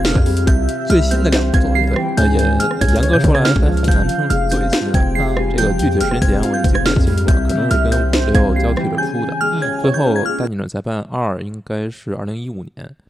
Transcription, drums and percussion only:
0.05 snare loud
0.15 kick loud
0.26 open hi-hat medium
0.37 closed hi-hat medium
0.47 kick loud
0.47 closed hi-hat medium
0.69 closed hi-hat medium
0.90 closed hi-hat medium
1.11 closed hi-hat medium
1.32 snare loud
1.32 closed hi-hat medium
1.54 kick loud
1.54 closed hi-hat medium
1.96 cross-stick loud
2.18 closed hi-hat medium
2.39 closed hi-hat medium
2.60 closed hi-hat medium
2.71 cross-stick medium
2.81 kick medium
2.81 closed hi-hat medium
2.88 closed hi-hat medium
2.96 closed hi-hat medium
3.03 closed hi-hat medium
3.24 kick loud
3.24 closed hi-hat medium
3.35 cross-stick loud
3.45 snare loud
3.56 kick loud
3.77 closed hi-hat soft
3.84 kick loud
3.84 closed hi-hat medium
3.91 closed hi-hat medium
4.09 closed hi-hat medium
4.30 closed hi-hat medium
4.52 closed hi-hat medium
4.73 snare loud
4.73 closed hi-hat medium
4.94 kick loud
4.94 closed hi-hat medium
5.37 cross-stick loud
5.58 closed hi-hat medium
5.79 closed hi-hat medium
6.01 closed hi-hat medium
6.11 cross-stick medium
6.22 kick loud
6.22 closed hi-hat medium
6.43 closed hi-hat medium
6.64 kick loud
6.64 closed hi-hat medium
6.75 cross-stick loud
6.86 snare loud
6.96 kick loud
7.07 open hi-hat medium
7.18 closed hi-hat medium
7.28 kick loud
7.28 closed hi-hat medium
7.50 closed hi-hat medium
7.71 closed hi-hat medium
7.92 closed hi-hat medium
8.13 snare loud
8.13 closed hi-hat medium
8.35 kick loud
8.35 closed hi-hat medium
8.77 cross-stick loud

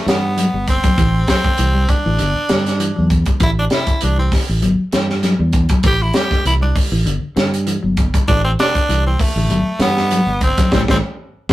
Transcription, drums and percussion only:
0.08 snare medium
0.08 closed hi-hat medium
0.38 closed hi-hat medium
0.67 kick medium
0.67 closed hi-hat medium
0.84 kick medium
0.84 closed hi-hat medium
0.98 kick medium
0.98 closed hi-hat medium
1.28 kick medium
1.28 snare medium
1.28 closed hi-hat medium
1.44 kick medium
1.57 closed hi-hat medium
1.89 kick medium
1.89 closed hi-hat soft
2.19 closed hi-hat medium
2.49 snare medium
2.49 closed hi-hat soft
2.66 snare soft
2.66 closed hi-hat soft
2.80 closed hi-hat medium
3.10 kick medium
3.10 closed hi-hat soft
3.26 kick medium
3.26 closed hi-hat soft
3.40 kick medium
3.40 closed hi-hat medium
3.70 snare medium
3.70 closed hi-hat soft
3.87 kick medium
3.87 closed hi-hat soft
4.01 closed hi-hat medium
4.32 kick medium
4.32 snare soft
4.32 open hi-hat medium
4.62 closed hi-hat medium
4.92 snare medium
4.92 closed hi-hat medium
5.10 snare soft
5.23 snare soft
5.23 closed hi-hat medium
5.53 kick medium
5.53 closed hi-hat soft
5.69 kick medium
5.69 closed hi-hat medium
5.83 kick medium
5.83 closed hi-hat medium
6.14 snare medium
6.14 closed hi-hat medium
6.31 kick medium
6.31 snare soft
6.45 closed hi-hat medium
6.76 kick medium
6.76 open hi-hat medium
7.07 closed hi-hat medium
7.37 snare medium
7.37 closed hi-hat soft
7.54 closed hi-hat medium
7.67 closed hi-hat medium
7.97 kick medium
7.97 closed hi-hat soft
8.14 kick medium
8.14 closed hi-hat soft
8.28 kick medium
8.28 closed hi-hat medium
8.59 snare medium
8.59 closed hi-hat soft
8.75 kick medium
8.75 closed hi-hat soft
8.90 closed hi-hat medium
9.19 kick medium
9.19 open hi-hat medium
9.50 closed hi-hat medium
9.80 snare medium
9.80 closed hi-hat medium
9.97 snare soft
10.11 closed hi-hat medium
10.41 kick medium
10.41 closed hi-hat soft
10.58 kick medium
10.58 snare soft
10.58 closed hi-hat medium
10.72 kick medium
10.72 snare medium
10.88 kick medium
10.88 snare medium
11.49 kick medium
11.49 snare medium

